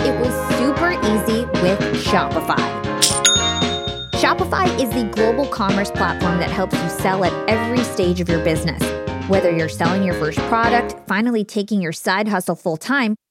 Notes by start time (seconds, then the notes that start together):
0.00 D#2 G#2 D#3 G#3 C4 D#4 G#4 C5 D#5
0.24 C5, kick, closed hi-hat
0.49 D#4 G#4 C5 C#5 D#5, snare, closed hi-hat, tambourine
0.76 C#2 C3 C5, kick, closed hi-hat
0.89 snare
1.02 D#2 A#2 D#4 G#4 C5 D#5, kick, snare, tambourine
1.28 D#2, snare
1.54 D#2 D#4 G#4 C5 D#5, snare, tambourine
1.67 snare
1.80 D2 G#2, snare
1.93 snare
2.05 C#2 F2 C#3 G#3 C#4 F4 G#4 C#5, kick, closed hi-hat, tambourine
2.31 A#1 A#3 D#4 F#4 A#4, kick, closed hi-hat
2.57 G#1 G#3 C#4 F4 G#4 C#5 F5, snare, closed hi-hat, tambourine
2.84 G#2 C#3 F3 G#3 C#4 F4, kick, closed hi-hat
2.97 snare
3.10 G#3 C#4 F4 G#4 C#5, kick, closed hi-hat, tambourine
3.35 F2 A#3 D#4 F#4 A#4, kick, closed hi-hat
3.48 closed hi-hat
3.60 F4 G#4 C#5 F5, snare, closed hi-hat, tambourine
3.87 B1, kick, closed hi-hat
4.12 A#1 A#2 F4 A#4 C#5, kick, closed hi-hat, tambourine
4.39 F2, kick, closed hi-hat
4.65 F4 A#4 C#5 F5, snare, closed hi-hat, tambourine
4.91 C2 A#2, kick, closed hi-hat
5.16 C#2 G#2 F4 A#4 C5, closed hi-hat, tambourine
5.43 closed hi-hat
5.56 C#2, closed hi-hat
5.69 F4 A#4 C#5 D#5 F5, snare, closed hi-hat, tambourine
5.95 E2 F2, kick, closed hi-hat
6.08 closed hi-hat
6.20 D#2 D#3 G3 C#4 D#4 G4 C#5, kick, closed hi-hat, tambourine
6.47 C2 A#3 D#4 G4 A#4, kick, snare, closed hi-hat
6.72 A#1 G3 C#4 D#4 G4 A#4 C#5 D#5, snare, closed hi-hat, tambourine
6.98 G2 D#3 F3 A#3 C#4 F4, kick, closed hi-hat
7.12 snare
7.25 G3 C#4 D#4 G4 C#5, kick, closed hi-hat, tambourine
7.51 G2 A#3 D#4 G4 A#4, kick, closed hi-hat
7.64 closed hi-hat
7.76 C#4 D#4 G4 A#4 C#5 D#5, snare, closed hi-hat, tambourine
8.03 E2, kick, closed hi-hat
8.28 D#2 G#2 D#3 D#4 G#4 C5, kick, closed hi-hat, tambourine
8.55 D#2, kick, closed hi-hat
8.81 D#4 G#4 C5 D#5, snare, closed hi-hat, tambourine
9.07 F#2 C3, kick, closed hi-hat
9.21 snare
9.33 A#2 D#4 G#4 C5, kick, closed hi-hat, tambourine
9.59 G#2, closed hi-hat
9.72 G#2
9.84 D#4 G#4 C5 D#5, snare, closed hi-hat, tambourine
10.11 D2 G#2, kick, open hi-hat
10.25 closed hi-hat
10.37 C#2 G#2 F3 G#3 C#4 F4 G#4 C#5, kick, snare, tambourine
10.63 C#2 G#2 F3 G#3 C#4 F4 G#4 C#5, kick, crash, tambourine